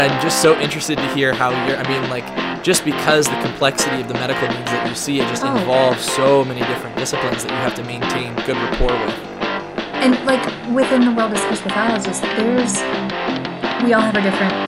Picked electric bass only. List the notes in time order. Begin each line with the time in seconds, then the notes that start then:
0.09 C2
0.25 C2
0.44 F1
0.60 F1
0.78 F1
0.95 F1
1.13 F1
1.31 F1
1.50 F1
1.65 F1
1.84 F1
2.02 C2
2.19 C2
2.37 F1
2.56 F1
2.72 F1
2.90 F1
3.08 F1
3.26 A#1
3.43 A#1
3.61 A#1
3.78 A#1
3.96 A#1
4.14 A#1
4.32 A#1
4.50 A#1
4.67 A#1
4.85 F2
5.02 F1
5.19 A#1
5.38 A#1
5.55 A#1
5.73 A#1
5.90 A#1
6.07 F1
6.26 F1
6.43 F1
6.60 F1
6.78 F1
6.96 F1
7.13 F1
7.30 F1
7.49 F1
7.66 C2
7.84 C2
8.01 F1
8.18 F1
8.35 F1
8.53 F1
8.70 F1
8.89 G1
9.06 G1
9.24 G1
9.41 G1
9.57 G1
9.75 G1
9.93 G1
10.11 G1
10.29 G1
10.46 D2
10.63 D2
10.80 G1
10.98 G1
11.16 G1
11.33 G1
11.51 B1
11.69 C2
11.87 C2
12.04 C2
12.40 C3
12.56 C2
12.74 C2
12.91 C2
13.10 F1
13.27 F1
13.44 F1
13.80 F2
13.98 F1
14.15 F1
14.32 G1
14.49 G1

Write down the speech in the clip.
I'm just so interested to hear how you're. I mean, like just because the complexity of the medical needs that you see, it just oh. involves so many different disciplines that you have to maintain good rapport with. And like within the world of speech pathologists, there's we all have our different